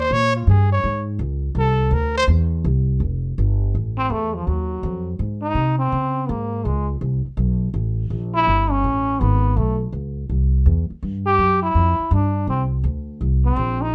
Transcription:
0.00 0.15 C5 medium
0.11 0.46 A#2 loud
0.11 0.36 C#5 loud
0.36 0.51 F4 medium
0.47 0.82 G2 medium
0.47 0.72 G#4 medium
0.73 1.06 C#5 medium
0.84 1.18 G#2 medium
1.19 1.54 C#2 medium
1.55 1.90 C2 medium
1.59 1.95 A4 medium
1.91 2.27 D2 loud
1.91 2.17 A#4 medium
2.18 2.25 C5 loud
2.28 2.63 E2 medium
2.64 2.99 C2 loud
3.00 3.36 F1 medium
3.38 3.73 G1 medium
3.75 4.09 A1 medium
3.98 4.13 C4 medium
4.10 4.45 E2 medium
4.10 4.36 A3 medium
4.35 4.48 F3 medium
4.47 4.82 D#2 medium
4.47 5.19 F#3 medium
4.83 5.18 F2 medium
5.19 5.54 G#2 medium
5.42 5.76 D#4 loud
5.55 5.91 C3 medium
5.79 6.30 C4 medium
5.92 6.28 C#3 medium
6.29 6.64 G#2 loud
6.29 6.66 A#3 medium
6.65 7.01 C#2 medium
6.65 6.89 G#3 medium
7.01 7.24 C2 medium
7.26 muted upright bass stroke soft
7.37 7.73 B1 medium
7.74 8.10 A1 medium
8.10 8.46 A#1 medium
8.35 8.73 E4 loud
8.47 8.83 G1 medium
8.71 9.21 C#4 loud
8.84 9.19 A1 medium
9.20 9.56 G#1 medium
9.20 9.58 B3 medium
9.57 9.92 B1 medium
9.57 9.81 A3 medium
9.92 10.28 C#2 medium
10.29 10.65 C2 medium
10.66 10.88 E2 medium
10.90 muted upright bass stroke soft
11.03 11.38 G2 medium
11.26 11.61 G4 loud
11.38 11.74 F#2 medium
11.63 12.15 E4 loud
11.75 11.98 F2 medium
11.99 muted upright bass stroke soft
12.11 12.47 G2 loud
12.11 12.49 D4 medium
12.47 12.83 C2 medium
12.47 12.64 C4 medium
12.84 13.20 D2 medium
13.21 13.56 C2 medium
13.45 13.83 C4 loud
13.56 13.93 A#1 medium
13.82 13.94 D#4 loud

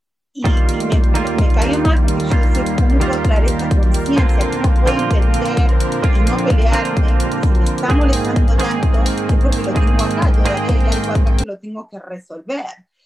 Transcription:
0.44 4.14 D#2 medium
0.44 1.12 D#3 medium
0.44 4.14 D#3 medium
0.44 1.12 G3 medium
0.44 4.14 G3 medium
0.44 1.13 A#3 medium
0.44 2.30 F4 medium
0.44 1.13 F4 medium
0.44 7.86 A#4 medium
0.44 kick loud
0.44 closed hi-hat medium
0.57 closed hi-hat soft
0.69 closed hi-hat medium
0.80 closed hi-hat medium
0.92 kick loud
0.92 closed hi-hat medium
1.04 closed hi-hat soft
1.14 2.28 D#3 medium
1.14 2.29 G3 medium
1.14 2.29 A#3 medium
1.14 2.29 F4 loud
1.14 closed hi-hat medium
1.27 closed hi-hat medium
1.38 kick loud
1.38 closed hi-hat soft
1.50 closed hi-hat soft
1.62 closed hi-hat medium
1.73 closed hi-hat medium
1.85 kick loud
1.85 closed hi-hat soft
1.97 closed hi-hat soft
2.08 closed hi-hat medium
2.20 closed hi-hat medium
2.30 2.98 D#3 medium
2.30 2.98 G3 medium
2.30 2.99 A#3 medium
2.30 2.99 F4 medium
2.30 4.16 G4 medium
2.30 kick loud
2.30 closed hi-hat medium
2.43 closed hi-hat soft
2.55 closed hi-hat medium
2.66 closed hi-hat medium
2.78 kick loud
2.78 closed hi-hat soft
2.90 closed hi-hat soft
3.00 4.14 D#3 medium
3.00 4.15 G3 medium
3.00 4.15 A#3 medium
3.00 4.15 F4 loud
3.00 closed hi-hat medium
3.13 closed hi-hat soft
3.25 kick loud
3.25 closed hi-hat soft
3.36 closed hi-hat soft
3.48 closed hi-hat medium
3.59 closed hi-hat medium
3.71 kick loud
3.71 closed hi-hat soft
3.83 closed hi-hat soft
3.94 closed hi-hat medium
4.06 closed hi-hat medium
4.16 7.86 A#2 medium
4.16 4.84 D3 medium
4.16 7.86 F3 medium
4.16 4.84 A#3 medium
4.16 7.86 C4 medium
4.16 4.85 C4 medium
4.16 7.86 D4 medium
4.16 4.85 F4 medium
4.16 kick loud
4.16 closed hi-hat soft
4.29 closed hi-hat soft
4.41 closed hi-hat medium
4.52 closed hi-hat medium
4.64 kick loud
4.64 closed hi-hat soft
4.76 closed hi-hat soft
4.86 6.00 D3 medium
4.86 6.01 A#3 medium
4.86 6.01 C4 medium
4.86 6.01 F4 loud
4.86 closed hi-hat medium
4.99 closed hi-hat soft
5.11 kick loud
5.11 closed hi-hat soft
5.22 closed hi-hat soft
5.34 closed hi-hat medium
5.45 closed hi-hat soft
5.57 kick loud
5.57 closed hi-hat soft
5.69 closed hi-hat soft
5.80 closed hi-hat medium
5.92 closed hi-hat soft
6.02 6.70 D3 medium
6.02 6.70 A#3 medium
6.02 6.71 C4 medium
6.02 6.71 F4 medium
6.02 kick loud
6.02 closed hi-hat soft
6.15 closed hi-hat soft
6.27 closed hi-hat medium
6.39 closed hi-hat soft
6.50 kick loud
6.50 closed hi-hat soft
6.62 closed hi-hat soft
6.72 7.86 D3 medium
6.72 7.87 A#3 medium
6.72 7.87 C4 medium
6.72 7.87 F4 loud
6.72 closed hi-hat medium
6.85 closed hi-hat soft
6.97 kick loud
6.97 closed hi-hat soft
7.08 closed hi-hat soft
7.20 closed hi-hat medium
7.32 closed hi-hat soft
7.43 kick loud
7.43 closed hi-hat soft
7.55 closed hi-hat soft
7.66 closed hi-hat medium
7.78 closed hi-hat soft
7.88 8.56 G#2 medium
7.88 11.44 G#2 medium
7.88 8.56 D#3 medium
7.88 11.44 D#3 medium
7.88 8.57 A#3 medium
7.88 11.44 A#3 medium
7.88 11.44 C4 medium
7.88 8.57 C4 medium
7.88 9.74 G#4 medium
7.88 8.57 G#4 medium
7.88 kick loud
7.88 closed hi-hat soft
8.01 closed hi-hat soft
8.13 open hi-hat loud
8.25 closed hi-hat soft
8.36 kick loud
8.36 closed hi-hat soft
8.48 closed hi-hat soft
8.58 9.72 G#2 medium
8.58 9.73 D#3 medium
8.58 9.73 A#3 medium
8.58 9.73 C4 medium
8.58 9.74 G#4 loud
8.58 open hi-hat loud
8.71 closed hi-hat soft
8.83 kick loud
8.83 closed hi-hat soft
8.94 closed hi-hat soft
9.06 open hi-hat loud
9.18 closed hi-hat soft
9.29 kick loud
9.29 closed hi-hat soft
9.41 closed hi-hat soft
9.52 open hi-hat loud
9.64 closed hi-hat soft
9.75 10.42 G#2 medium
9.75 10.42 D#3 medium
9.75 10.43 A#3 medium
9.75 10.43 C4 medium
9.75 10.43 G#4 medium
9.75 11.44 G5 medium
9.75 kick loud
9.75 closed hi-hat medium
9.87 closed hi-hat soft
9.99 open hi-hat loud
10.11 closed hi-hat soft
10.22 kick loud
10.22 closed hi-hat soft
10.34 closed hi-hat soft
10.44 11.44 G#2 medium
10.44 11.44 D#3 medium
10.44 11.44 A#3 medium
10.44 11.44 C4 medium
10.44 11.44 G#4 loud
10.44 open hi-hat loud
10.57 closed hi-hat soft
10.69 kick loud
10.69 closed hi-hat soft
10.80 closed hi-hat soft
10.92 open hi-hat loud
11.04 closed hi-hat medium
11.15 kick loud
11.15 closed hi-hat soft
11.27 closed hi-hat soft
11.38 open hi-hat loud

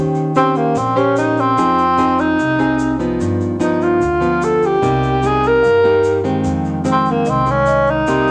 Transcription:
0.00 0.73 D#2 medium
0.00 0.74 D#3 medium
0.00 0.32 C#4 medium
0.00 0.33 G4 medium
0.00 0.33 C5 medium
0.15 shaker soft
0.35 0.58 C4 medium
0.35 0.76 C#4 medium
0.35 0.76 G4 medium
0.35 0.76 C5 medium
0.35 shaker medium
0.55 0.79 A#3 medium
0.55 shaker soft
0.75 1.53 A#1 medium
0.75 1.56 A#2 medium
0.75 0.99 C4 medium
0.75 1.74 G5 soft
0.75 shaker medium
0.96 1.54 C#4 medium
0.96 1.17 C#4 medium
0.96 1.54 G4 medium
0.96 1.54 C5 medium
0.96 shaker soft
1.16 1.41 D#4 medium
1.16 shaker medium
1.37 2.21 C4 loud
1.37 shaker soft
1.57 2.35 F2 medium
1.57 2.37 F3 medium
1.57 1.84 C4 medium
1.57 1.84 D#4 medium
1.57 1.84 G#4 medium
1.57 shaker medium
1.78 shaker soft
1.98 2.38 C4 soft
1.98 2.39 D#4 medium
1.98 2.39 G#4 medium
1.98 shaker medium
2.18 3.01 D#4 medium
2.18 shaker soft
2.39 3.16 C2 medium
2.39 3.18 C3 soft
2.39 shaker medium
2.59 2.96 C4 medium
2.59 2.97 D#4 medium
2.59 2.97 G#4 medium
2.59 shaker soft
2.79 shaker medium
2.99 3.57 F3 medium
2.99 3.57 B3 soft
2.99 3.58 D#4 medium
2.99 shaker soft
3.20 3.99 G2 medium
3.20 3.98 G2 medium
3.20 shaker medium
3.41 shaker soft
3.60 4.01 F3 soft
3.60 4.01 B3 medium
3.60 4.01 D#4 medium
3.60 3.85 D#4 medium
3.60 shaker medium
3.81 4.46 F4 medium
3.81 shaker soft
4.00 4.79 D2 medium
4.00 4.80 D3 medium
4.00 shaker medium
4.20 4.79 F3 medium
4.20 4.79 B3 medium
4.20 shaker soft
4.42 4.67 A4 medium
4.42 shaker medium
4.62 5.28 G4 medium
4.62 shaker soft
4.82 5.60 C2 medium
4.82 5.62 C3 soft
4.82 5.20 G3 medium
4.82 5.20 A#3 medium
4.82 5.20 D#4 medium
4.82 shaker medium
5.03 shaker soft
5.22 5.81 G3 soft
5.22 5.81 A#3 medium
5.22 5.81 D#4 medium
5.22 5.48 G#4 medium
5.22 shaker medium
5.43 6.26 A#4 medium
5.43 shaker soft
5.62 6.41 G2 medium
5.62 6.43 G2 soft
5.62 6.61 F5 soft
5.62 shaker medium
5.84 6.21 G3 medium
5.84 6.21 A#3 medium
5.84 6.22 D#4 medium
5.84 shaker soft
6.04 shaker medium
6.24 6.82 D#3 medium
6.24 6.82 G#3 medium
6.24 6.82 C4 medium
6.24 shaker soft
6.44 7.24 F2 medium
6.44 7.22 F2 medium
6.44 shaker medium
6.64 shaker soft
6.84 7.43 D#3 medium
6.84 7.43 G#3 medium
6.84 7.43 C4 medium
6.84 shaker medium
6.92 7.12 C4 medium
7.06 shaker soft
7.11 7.31 A#3 medium
7.25 8.04 C2 medium
7.25 7.52 C4 medium
7.25 7.65 D#5 soft
7.25 shaker medium
7.46 8.04 D#3 medium
7.46 8.04 G#3 medium
7.46 shaker soft
7.50 7.92 C#4 medium
7.66 8.24 D#5 soft
7.66 shaker medium
7.87 8.31 D#4 medium
7.87 shaker soft
8.07 8.31 C2 medium
8.07 8.31 C3 medium
8.07 8.31 G3 medium
8.07 8.31 A#3 medium
8.07 8.31 D#4 medium
8.07 8.31 C6 soft
8.07 shaker medium
8.22 8.31 D#6 soft
8.28 shaker soft

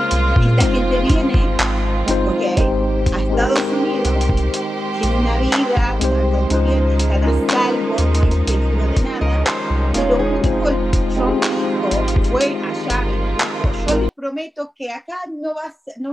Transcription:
0.00 0.58 C#3 medium
0.00 0.49 G#3 medium
0.00 2.53 G#3 medium
0.00 0.58 A#3 medium
0.00 0.49 C4 medium
0.00 0.50 C#4 medium
0.00 0.51 F4 medium
0.00 2.53 F4 medium
0.00 0.51 A#4 medium
0.00 0.57 C5 medium
0.00 2.05 F6 medium
0.11 0.34 C2 loud
0.11 closed hi-hat medium
0.36 0.63 A#2 loud
0.36 kick loud
0.58 1.05 F1 loud
0.58 2.55 D#3 medium
0.58 2.55 F3 medium
0.58 1.99 G#3 medium
0.58 2.00 C4 medium
0.58 2.55 C4 medium
0.58 2.00 D#4 medium
0.58 2.01 F4 medium
0.58 closed hi-hat medium
0.63 2.01 C5 medium
1.10 1.20 G1 soft
1.10 kick medium
1.10 closed hi-hat medium
1.34 1.56 G1 medium
1.34 kick loud
1.59 2.03 G#1 medium
1.59 clap loud
1.59 closed hi-hat medium
2.06 2.30 G1 medium
2.06 2.54 G#3 medium
2.06 2.54 C4 medium
2.06 2.55 D#4 medium
2.06 2.55 F4 medium
2.06 closed hi-hat medium
2.11 2.56 C5 loud
2.55 3.46 G#1 loud
2.55 6.47 D#3 medium
2.55 3.26 G#3 medium
2.55 14.09 G#3 medium
2.55 3.27 C4 medium
2.55 3.27 D#4 medium
2.55 6.47 G4 medium
2.55 3.28 G4 medium
2.55 8.44 C5 medium
2.55 kick medium
2.55 closed hi-hat medium
2.60 3.28 C5 medium
3.06 kick medium
3.06 closed hi-hat medium
3.29 5.16 G#3 medium
3.29 5.17 C4 medium
3.29 5.17 D#4 medium
3.29 5.18 G4 medium
3.34 5.18 A#4 medium
3.56 clap loud
3.56 closed hi-hat medium
4.05 4.49 C2 loud
4.05 closed hi-hat medium
4.21 closed hi-hat medium
4.29 kick medium
4.37 closed hi-hat soft
4.54 closed hi-hat medium
5.03 5.47 A#1 loud
5.03 closed hi-hat medium
5.52 clap loud
5.52 closed hi-hat medium
5.77 5.99 G#1 medium
5.77 kick medium
6.00 6.46 C2 medium
6.00 6.47 G#3 medium
6.00 6.48 C4 medium
6.00 6.48 D#4 medium
6.00 6.49 G4 medium
6.00 closed hi-hat medium
6.04 6.49 C5 loud
6.49 7.39 C#2 loud
6.49 10.40 D#3 medium
6.49 14.09 F3 medium
6.49 7.20 G#3 medium
6.49 7.20 C#4 medium
6.49 10.40 D#4 medium
6.49 7.21 D#4 medium
6.49 7.21 F4 medium
6.49 closed hi-hat medium
6.54 7.22 C5 medium
7.00 closed hi-hat medium
7.23 9.09 G#3 medium
7.23 9.10 C#4 medium
7.23 9.11 D#4 medium
7.23 9.11 F4 medium
7.28 9.12 A#4 loud
7.49 clap loud
7.49 closed hi-hat medium
7.98 8.42 D#2 medium
7.98 closed hi-hat medium
8.14 closed hi-hat medium
8.23 kick medium
8.31 closed hi-hat soft
8.47 8.91 C2 medium
8.47 10.42 C#4 medium
8.47 closed hi-hat medium
8.96 kick medium
8.96 closed hi-hat medium
9.21 9.43 C#2 medium
9.21 9.45 A#4 medium
9.21 9.44 D#5 medium
9.46 9.93 G4 medium
9.46 9.92 C5 medium
9.46 clap loud
9.46 closed hi-hat medium
9.70 9.92 C2 medium
9.93 10.39 E1 medium
9.93 10.41 G#3 medium
9.93 10.41 C#4 medium
9.93 10.42 D#4 medium
9.93 10.18 F4 medium
9.93 10.42 F4 medium
9.93 10.18 A#4 medium
9.93 closed hi-hat medium
9.98 10.43 C#5 loud
10.19 10.66 D#4 medium
10.19 10.66 G#4 medium
10.42 11.32 F1 loud
10.42 14.09 D#3 medium
10.42 11.13 G#3 medium
10.42 11.13 C4 medium
10.42 12.39 C4 medium
10.42 11.14 D#4 medium
10.42 14.09 F4 medium
10.42 11.14 F4 medium
10.42 kick medium
10.42 closed hi-hat medium
10.46 11.15 C5 medium
10.93 kick medium
10.93 closed hi-hat medium
11.16 13.03 G#3 medium
11.16 13.03 C4 medium
11.16 13.04 D#4 medium
11.16 13.05 F4 medium
11.21 11.26 G4 medium
11.28 13.08 G#4 medium
11.42 clap loud
11.42 closed hi-hat medium
11.92 12.36 G#1 medium
11.92 closed hi-hat medium
12.08 closed hi-hat medium
12.16 kick medium
12.24 closed hi-hat soft
12.40 14.09 A#3 medium
12.40 closed hi-hat medium
12.90 13.34 G1 medium
12.90 closed hi-hat medium
13.39 clap loud
13.39 closed hi-hat medium
13.64 13.86 F1 medium
13.64 kick medium
13.87 14.09 A1 medium
13.87 14.09 G#3 medium
13.87 14.09 C4 medium
13.87 14.09 D#4 medium
13.87 14.09 F4 medium
13.87 closed hi-hat medium
13.91 14.09 A#4 medium

